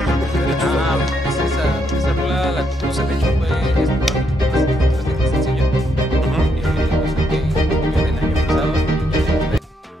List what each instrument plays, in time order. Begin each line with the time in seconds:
Already playing: grand piano C6 G6
0.07 sub bass C#2, double bass section C#2, synth arpeggio sound C#3, cello section C#3, viola section F4, violin section G#4 C#5, taiko
0.33 double bass section C#2, cello section C#3, synth arpeggio sound F3, violin section C#4, viola section F4
0.44 synth arpeggio sound C#3, cello section C#3, viola section F4, violin section G#4, taiko
0.58 double bass section C#2, cello section C#3, synth arpeggio sound F3, french horn section G#3 F4, violin section F4, viola section F4
0.71 cello section C#3, synth arpeggio sound G#3, violin section C#4, viola section F4
0.84 double bass section C#2, synth arpeggio sound C#3, cello section C#3, viola section F4, violin section G#4
0.98 cello section C#3, synth arpeggio sound G#3, violin section F4, viola section F4
1.12 grand piano A#6
1.24 synth arpeggio sound C#3, cello section C#3, viola section F4, violin section G#4, taiko
1.38 double bass section C#2, cello section C#3, synth arpeggio sound F3, french horn section G#3 F4, viola section F4, violin section F4
1.50 cello section C#3, synth arpeggio sound G#3, violin section C#4, viola section F4
1.64 double bass section C#2, synth arpeggio sound C#3, cello section C#3, viola section F4, violin section G#4, taiko, reverse cymbal
1.90 double bass section C#2, cello section C#3, synth arpeggio sound F3, violin section C#4, viola section F4
2.04 cello section C#3, synth arpeggio sound C#3, viola section F4, violin section G#4, taiko
2.17 double bass section C#2, cello section C#3, synth arpeggio sound F3, french horn section G#3 F4, viola section F4, violin section F4
2.30 cello section C#3, synth arpeggio sound G#3, violin section C#4, viola section F4
2.43 double bass section C#2, cello section C#3, synth arpeggio sound C#3, viola section F4, violin section G#4
2.55 cello section C#3, synth arpeggio sound G#3, violin section F4, viola section F4
2.82 cello section C#3, synth arpeggio sound C#3, viola section F4, violin section G#4, taiko
2.96 double bass section C#2, cello section C#3, synth arpeggio sound F3, french horn section G#3 F4, viola section F4, violin section F4
3.09 cello section C#3, synth arpeggio sound G#3, violin section C#4, viola section F4
3.22 analog synth bass C2, double bass section C2, sub bass C2, cello section C3, synth arpeggio sound C3, viola section G4, violin section C5 D#5, taiko, sub drop
3.36 analog synth bass C2
3.48 double bass section C2, analog synth bass C2, cello section C3, synth arpeggio sound D#3, violin section D#4 G4, viola section G4, grand piano F5 F6, taiko low
3.62 analog synth bass C2, cello section C3, synth arpeggio sound C3, viola section G4, violin section C5 D#5, taiko
3.74 analog synth bass C2, double bass section C2, cello section C3, synth arpeggio sound D#3, trombone section D#3 G3, french horn section C4 D#4, viola section G4, violin section G4 C5
3.88 analog synth bass C3, cello section C3, synth arpeggio sound G3, violin section D#4 G4, viola section G4
4.00 double bass section C2, analog synth bass C2, synth arpeggio sound C3, cello section C3, viola section G4, violin section C5 D#5
4.14 analog synth bass C3, cello section C3, synth arpeggio sound G3, viola section G4, violin section G4 C5
4.28 analog synth bass C3, taiko low
4.40 analog synth bass C2, synth arpeggio sound C3, cello section C3, viola section G4, violin section C5 D#5, taiko
4.53 double bass section C2, analog synth bass C2, cello section C3, trombone section D#3 G3, synth arpeggio sound D#3, french horn section C4 D#4, viola section G4, violin section G4 C5, grand piano G6
4.67 analog synth bass C3, cello section C3, synth arpeggio sound G3, violin section D#4 G4, viola section G4
4.80 double bass section C2, analog synth bass C2, synth arpeggio sound C3, cello section C3, viola section G4, violin section C5 D#5, taiko
4.94 analog synth bass C2
5.05 double bass section C2, analog synth bass C2, cello section C3, synth arpeggio sound D#3, violin section D#4 G4, viola section G4, taiko low
5.19 analog synth bass C2, synth arpeggio sound C3, cello section C3, viola section G4, violin section C5 D#5, taiko
5.32 analog synth bass C2, double bass section C2, cello section C3, trombone section D#3 G3, synth arpeggio sound D#3, french horn section C4 D#4, viola section G4, violin section G4 C5
5.45 cello section C3, analog synth bass C3, synth arpeggio sound G3, violin section D#4 G4, viola section G4
5.58 double bass section C2, analog synth bass C2, synth arpeggio sound C3, cello section C3, viola section G4, violin section C5 D#5
5.72 cello section C3, analog synth bass C3, synth arpeggio sound G3, viola section G4, violin section G4 C5
5.85 analog synth bass C3, taiko low
5.97 analog synth bass C2, synth arpeggio sound C3, cello section C3, viola section G4, violin section C5 D#5, taiko
6.10 analog synth bass C2, double bass section C2, cello section C3, synth arpeggio sound D#3, trombone section D#3 G3, french horn section C4 D#4, violin section G4 C5, viola section G4
6.24 cello section C3, analog synth bass C3, synth arpeggio sound G3, violin section D#4 G4, viola section G4
6.38 sub bass D#1, double bass section D#2, analog synth bass D#2, synth arpeggio sound D#3, cello section D#3, viola section G4, violin section A#4 D#5, taiko
6.52 analog synth bass D#2
6.64 double bass section D#2, analog synth bass D#2, cello section D#3, synth arpeggio sound G3, violin section D#4 G4, viola section G4, grand piano F6, taiko low
6.77 analog synth bass D#2, synth arpeggio sound D#3, cello section D#3, viola section G4, violin section A#4 D#5, taiko
6.90 double bass section D#2, analog synth bass D#2, trombone section D#3 G3, cello section D#3, synth arpeggio sound G3, french horn section A#3 D#4, violin section G4 A#4, viola section G4
7.03 cello section D#3, analog synth bass D#3, synth arpeggio sound A#3, violin section D#4 G4, viola section G4
7.16 double bass section D#2, analog synth bass D#2, cello section D#3, synth arpeggio sound D#3, viola section G4, violin section A#4 D#5
7.29 analog synth bass D#3, cello section D#3, synth arpeggio sound A#3, violin section G4 A#4, viola section G4
7.43 analog synth bass D#3, taiko low
7.56 analog synth bass D#2, synth arpeggio sound D#3, cello section D#3, viola section G4, violin section A#4 D#5, taiko
7.68 double bass section D#2, analog synth bass D#2, cello section D#3, trombone section D#3 G3, synth arpeggio sound G3, french horn section A#3 D#4, viola section G4, violin section G4 A#4
7.82 cello section D#3, analog synth bass D#3, synth arpeggio sound A#3, violin section D#4 G4, viola section G4
7.95 analog synth bass D#2, double bass section D#2, synth arpeggio sound D#3, cello section D#3, viola section G4, violin section A#4 D#5, taiko
8.10 analog synth bass D#2
8.21 double bass section D#2, analog synth bass D#2, cello section D#3, synth arpeggio sound G3, violin section D#4 G4, viola section G4, taiko low
8.35 analog synth bass D#2, synth arpeggio sound D#3, cello section D#3, viola section G4, violin section A#4 D#5, taiko
8.48 double bass section D#2, analog synth bass D#2, trombone section D#3 G3, cello section D#3, synth arpeggio sound G3, french horn section A#3 D#4, violin section G4 A#4, viola section G4, grand piano D#5 D#6
8.61 cello section D#3, analog synth bass D#3, synth arpeggio sound A#3, violin section D#4 G4, viola section G4
8.74 double bass section D#2, analog synth bass D#2, synth arpeggio sound D#3, cello section D#3, viola section G4, violin section A#4 D#5
8.87 analog synth bass D#3, cello section D#3, synth arpeggio sound A#3, violin section G4 A#4, viola section G4
9.02 analog synth bass D#3, taiko low
9.13 analog synth bass D#2, synth arpeggio sound D#3, cello section D#3, viola section G4, violin section A#4 D#5, taiko
9.26 double bass section D#2, analog synth bass D#2, trombone section D#3 G3, cello section D#3, synth arpeggio sound G3, french horn section A#3 D#4, viola section G4, violin section G4 A#4
9.39 analog synth bass D#3, cello section D#3, synth arpeggio sound A#3, violin section D#4 G4, viola section G4
9.52 sub bass G#1, double bass section G#1, analog synth bass G#2, cello section G#2, synth arpeggio sound G#3, viola section G#4, violin section C5, taiko